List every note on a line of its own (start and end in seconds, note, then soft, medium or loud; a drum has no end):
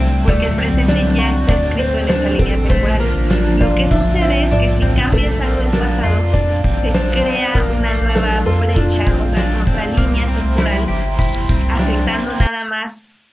0.00 0.27 C2 medium
0.00 0.24 C3 medium
0.00 0.23 G3 medium
0.00 0.23 A3 medium
0.00 0.28 C4 soft
0.00 0.28 E4 medium
0.00 0.27 A4 medium
0.27 0.71 D2 loud
0.27 0.58 D3 medium
0.27 5.09 D3 medium
0.27 0.58 E3 medium
0.27 2.68 F#3 medium
0.27 0.58 A3 medium
0.27 2.68 C4 medium
0.27 0.58 D4 medium
0.27 0.57 F#4 medium
0.27 0.56 C5 medium
0.27 0.87 D5 medium
0.27 kick loud
0.27 closed hi-hat medium
0.57 0.88 A3 soft
0.57 0.88 C4 medium
0.57 0.88 D4 soft
0.57 0.88 F#4 medium
0.57 0.88 C5 medium
0.57 closed hi-hat medium
0.73 1.45 C2 medium
0.88 1.18 D3 medium
0.88 1.19 E3 medium
0.88 1.19 A3 medium
0.88 1.19 D4 medium
0.88 1.18 F#4 medium
0.88 1.17 C5 medium
0.88 1.47 D5 medium
0.88 snare loud
0.88 closed hi-hat medium
0.88 tambourine medium
1.18 1.47 A3 soft
1.18 1.48 D4 soft
1.18 1.49 F#4 soft
1.18 1.49 C5 soft
1.18 closed hi-hat soft
1.48 2.36 D2 loud
1.48 1.79 A3 medium
1.48 1.80 D4 medium
1.48 1.79 F#4 medium
1.48 1.77 C5 medium
1.48 1.80 D5 medium
1.48 kick medium
1.48 closed hi-hat medium
1.79 2.09 A3 medium
1.79 2.09 C4 medium
1.79 2.09 D4 soft
1.79 2.10 F#4 medium
1.79 2.09 C5 medium
1.79 2.07 C5 medium
1.79 closed hi-hat medium
2.09 2.40 D3 medium
2.09 2.40 E3 medium
2.09 2.40 A3 medium
2.09 2.40 D4 medium
2.09 2.39 F#4 medium
2.09 2.40 C5 medium
2.09 2.38 C5 medium
2.09 snare loud
2.09 closed hi-hat medium
2.09 tambourine medium
2.39 2.68 A1 medium
2.39 2.68 A3 soft
2.39 2.70 C4 medium
2.39 2.69 D4 soft
2.39 2.70 F#4 soft
2.39 2.71 A4 medium
2.39 2.70 C5 medium
2.39 kick medium
2.39 closed hi-hat soft
2.69 3.13 A#1 loud
2.69 5.10 F3 medium
2.69 3.00 A3 medium
2.69 3.00 A#3 medium
2.69 3.00 D4 medium
2.69 5.10 D4 medium
2.69 5.10 F4 medium
2.69 3.00 F4 medium
2.69 3.01 A4 medium
2.69 2.98 C5 medium
2.69 kick loud
2.69 closed hi-hat medium
3.00 3.31 A#3 medium
3.00 3.29 D4 soft
3.00 3.30 F4 medium
3.00 3.63 A#4 medium
3.00 closed hi-hat soft
3.15 3.87 A1 medium
3.29 3.60 A#3 medium
3.29 3.61 D4 medium
3.29 3.61 F4 medium
3.29 snare loud
3.29 closed hi-hat medium
3.29 tambourine medium
3.60 3.91 D4 soft
3.60 3.92 F4 soft
3.60 3.91 A4 medium
3.60 3.92 D5 loud
3.60 kick medium
3.60 closed hi-hat soft
3.91 4.78 A#1 loud
3.91 4.21 A#3 medium
3.91 4.22 D4 medium
3.91 4.22 F4 medium
3.91 4.20 A4 medium
3.91 4.20 E5 loud
3.91 kick medium
3.91 closed hi-hat medium
4.21 4.51 C4 medium
4.21 4.51 D4 medium
4.21 4.52 F4 medium
4.21 4.52 A4 medium
4.21 4.53 E5 medium
4.21 closed hi-hat medium
4.51 4.82 A#3 medium
4.51 4.82 D4 medium
4.51 4.82 F4 medium
4.51 4.80 A4 medium
4.51 4.95 D5 medium
4.51 high tom medium
4.81 5.11 A1 loud
4.81 5.12 C4 medium
4.81 5.13 D4 soft
4.81 5.13 F4 soft
4.81 5.12 A4 soft
4.81 mid tom medium
4.97 floor tom medium
5.12 5.56 A#1 loud
5.12 5.43 A#2 medium
5.12 5.43 D3 medium
5.12 5.43 F3 medium
5.12 5.42 A3 medium
5.12 5.43 A#3 medium
5.12 5.42 D4 medium
5.12 5.75 A4 medium
5.12 5.41 A4 medium
5.12 9.94 D5 medium
5.12 9.93 F5 medium
5.12 9.93 A5 medium
5.12 kick loud
5.12 closed hi-hat medium
5.42 5.73 F3 soft
5.42 5.73 A#3 soft
5.42 5.73 D4 soft
5.42 5.73 A4 medium
5.42 closed hi-hat soft
5.58 6.01 A#1 medium
5.73 6.03 A#2 medium
5.73 6.04 D3 medium
5.73 6.04 F3 medium
5.73 6.04 A#3 medium
5.73 6.03 D4 medium
5.73 6.36 A#4 medium
5.73 snare loud
5.73 closed hi-hat medium
6.03 6.61 F2 medium
6.03 6.32 F3 soft
6.03 6.33 A#3 soft
6.03 6.34 D4 soft
6.03 6.34 F4 medium
6.03 closed hi-hat soft
6.33 6.64 F3 medium
6.33 6.64 A#3 medium
6.33 6.63 D4 medium
6.33 6.62 A4 medium
6.33 6.96 D5 loud
6.33 kick medium
6.33 closed hi-hat medium
6.63 7.22 A#1 loud
6.63 6.94 F3 soft
6.63 6.94 A#3 soft
6.63 6.94 C4 medium
6.63 6.94 D4 medium
6.63 6.94 A4 medium
6.63 kick medium
6.63 closed hi-hat soft
6.94 7.24 A#2 medium
6.94 7.25 D3 medium
6.94 7.25 F3 medium
6.94 7.25 A#3 medium
6.94 7.24 D4 medium
6.94 7.23 A4 medium
6.94 7.57 C5 medium
6.94 snare loud
6.94 closed hi-hat medium
7.24 7.54 F3 soft
7.24 7.54 A#3 soft
7.24 7.55 C4 medium
7.24 7.55 D4 soft
7.24 7.55 A4 soft
7.24 closed hi-hat soft
7.54 7.98 A#1 loud
7.54 7.85 A#2 medium
7.54 7.85 D3 medium
7.54 7.85 F3 medium
7.54 7.86 A#3 medium
7.54 7.85 D4 medium
7.54 8.17 A#4 medium
7.54 kick medium
7.54 closed hi-hat medium
7.86 8.15 F3 soft
7.86 8.15 A#3 soft
7.86 8.15 D4 soft
7.86 closed hi-hat medium
8.01 8.44 A#1 medium
8.15 8.46 A#2 medium
8.15 8.46 D3 medium
8.15 8.46 F3 medium
8.15 8.46 A#3 medium
8.15 8.45 D4 medium
8.15 8.45 A4 medium
8.15 8.44 A4 medium
8.15 snare medium
8.15 closed hi-hat medium
8.45 9.04 F2 medium
8.45 8.74 F3 soft
8.45 8.75 A#3 soft
8.45 8.76 D4 soft
8.45 8.76 F4 medium
8.45 8.76 A4 medium
8.45 8.77 A4 medium
8.45 closed hi-hat soft
8.75 9.06 F3 medium
8.75 9.07 A#3 medium
8.75 9.05 D4 medium
8.75 9.63 F4 medium
8.75 9.04 A4 medium
8.75 kick medium
8.75 closed hi-hat medium
9.05 9.64 A#1 loud
9.05 9.36 F3 soft
9.05 9.36 A#3 medium
9.05 9.36 C4 medium
9.05 9.37 D4 soft
9.05 9.36 A4 medium
9.05 kick medium
9.05 closed hi-hat soft
9.36 9.67 A#2 medium
9.36 9.67 D3 medium
9.36 9.67 F3 medium
9.36 9.67 A#3 medium
9.36 9.66 D4 medium
9.36 9.65 A4 medium
9.36 snare medium
9.36 closed hi-hat medium
9.66 9.97 F3 soft
9.66 9.97 A#3 soft
9.66 9.97 C4 medium
9.66 9.98 D4 medium
9.66 9.97 A4 medium
9.66 kick medium
9.66 closed hi-hat soft
9.97 10.41 C2 loud
9.97 10.27 C3 medium
9.97 10.28 G3 medium
9.97 10.28 A#3 medium
9.97 10.27 E4 medium
9.97 10.25 A#4 loud
9.97 12.47 C5 medium
9.97 12.47 E5 medium
9.97 12.47 G5 medium
9.97 12.47 C6 medium
9.97 kick loud
9.97 closed hi-hat medium
10.27 10.57 A#3 soft
10.27 10.58 C4 medium
10.27 10.58 E4 medium
10.27 10.57 A#4 medium
10.27 closed hi-hat soft
10.43 10.86 C2 medium
10.57 10.88 C3 medium
10.57 10.88 G3 medium
10.57 10.89 A#3 medium
10.57 10.88 E4 medium
10.57 10.86 A#4 loud
10.57 snare loud
10.57 closed hi-hat medium
10.87 11.46 G1 medium
10.87 11.17 A#3 soft
10.87 11.18 E4 soft
10.87 11.18 G4 medium
10.87 11.18 A#4 medium
10.87 closed hi-hat soft
11.17 11.48 G3 medium
11.17 11.49 A#3 medium
11.17 11.48 E4 medium
11.17 11.46 A#4 medium
11.17 kick medium
11.17 closed hi-hat medium
11.47 12.07 C2 loud
11.47 11.79 A#3 soft
11.47 11.79 C4 medium
11.47 11.80 E4 medium
11.47 11.79 A#4 medium
11.47 kick medium
11.47 closed hi-hat soft
11.79 12.09 C3 medium
11.79 12.10 G3 medium
11.79 12.10 A#3 medium
11.79 12.09 D4 medium
11.79 12.10 E4 medium
11.79 12.08 A#4 medium
11.79 snare medium
11.79 closed hi-hat medium
12.09 12.40 A#3 soft
12.09 12.40 C4 medium
12.09 12.40 E4 medium
12.09 12.40 A#4 medium
12.09 closed hi-hat soft
12.40 12.47 C2 loud
12.40 12.47 C3 medium
12.40 12.47 G3 medium
12.40 12.47 A#3 medium
12.40 12.47 E4 medium
12.40 12.47 A#4 medium
12.40 kick loud
12.40 closed hi-hat medium